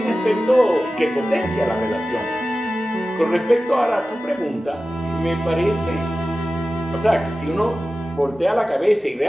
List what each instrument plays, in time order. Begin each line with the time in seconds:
Already playing: violin B4
0.07 viola F#3, violin D#4
0.31 viola A3
0.52 viola B3, violin E4
0.75 viola D#4
0.97 viola B3, violin F#4
1.19 viola A3, violin G4
1.43 cello E2, viola F#3, violin A4
1.67 viola A3
1.91 viola B3
2.16 viola D#4
2.41 viola B3
2.67 viola A3
2.94 viola F#3
3.21 viola A3
3.50 viola B3
3.82 viola D#4
4.14 viola B3
4.45 viola A3
4.71 cello E2, violin E4 G4, viola E4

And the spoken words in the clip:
un efecto que potencia la relación. Con respecto a tu pregunta, me parece, o sea, si uno voltea la cabeza y ve